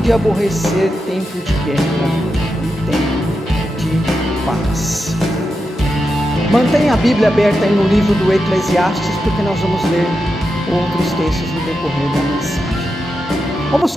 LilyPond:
<<
  \new Staff \with { instrumentName = "Lead electric guitar" } { \time 4/4 \key a \minor \tempo 4 = 104 r1 | r1 | r1 | c''8 d''8 e''8 e''4 d''8 c''8 c''8~ |
c''8 a'8 a'4 c''4. r8 | c''4. g''8 f''4. d''8 | }
  \new Staff \with { instrumentName = "Tonewheel organ" } { \time 4/4 \key a \minor <a' c'' e''>1 | <e' a' c''>1 | <c' e' a'>1 | r1 |
r1 | r1 | }
  \new Staff \with { instrumentName = "Distorted electric guitar" } { \clef bass \time 4/4 \key a \minor a,8 r16 a,8 r4 r16 g,16 r16 e8. a,16 | a,16 a,8 a,16 c8 a,16 r16 a,16 r16 a,16 a,16 c8. a,16 | a,8 r16 a,8 r8. d4 a,16 f16 a,8 | a,8 a8 c'8 e'8 c'8 a8 e8 a8 |
a,8 a8 c'8 e'8 c'8 a8 e8 f8 | f8 a8 c'8 f'8 c'8 a8 f8 a8 | }
  \new Staff \with { instrumentName = "Fingered electric bass" } { \clef bass \time 4/4 \key a \minor a,,8 r16 a,,8 r4 r16 g,,16 r16 e,8. a,,16 | a,,16 a,,8 a,,16 c,8 a,,16 r16 a,,16 r16 a,,16 a,,16 c,8. a,,16 | a,,8 r16 a,,8 r8. d,4 a,,16 f,16 a,,8 | a,,8 a,,8 e,8 a,,8 a,,8 a,,8 e,,8 a,,8 |
a,,8 a,,8 e,8 a,,8 a,,8 a,,8 e,,8 f,,8 | f,,8 f,,8 c,8 f,,8 f,,8 f,,8 c,8 d,8 | }
  \new DrumStaff \with { instrumentName = "Drums" } \drummode { \time 4/4 <hho bd>8 hho8 <hho sn>8 hho8 hho8 <hho bd>8 <hho sn>8 hho8 | <hho bd>8 hho8 <hho sn>8 hho8 <hho bd>8 hho8 <hho sn>8 hho16 sn16 | <hho bd>8 hho8 <hho sn>8 hho8 <hho bd>8 hho8 tommh16 sn16 sn16 sn16 | <cymc bd>4 <hho sn>8. bd16 <hho bd>4 <hho sn>8. sn16 |
<hho bd>4 <hho sn>8. bd16 <hho bd>4 <hho sn>8 bd8 | hho4 <hho sn>8. bd16 <hho bd>4 <hho sn>4 | }
>>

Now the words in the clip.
de aborrecer, tempo de guerra e tempo de paz. Mantenha a Bíblia aberta aí no livro do Eclesiastes, porque nós vamos ler outros textos no decorrer da mensagem. Vamos